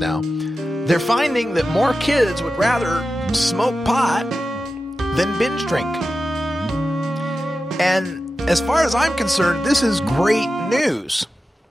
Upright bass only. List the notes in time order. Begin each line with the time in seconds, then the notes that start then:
Already playing: D#3
1.25 F2
1.59 A#1
2.61 A#1
3.29 A#2
4.65 A#1
4.99 D#2
6.01 D#2
6.69 D#3
8.05 D#2
8.39 C#2
9.41 C#2
10.09 C#3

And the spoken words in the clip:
now. They're finding that more kids would rather smoke pot than binge drink. And as far as I'm concerned, this is great news.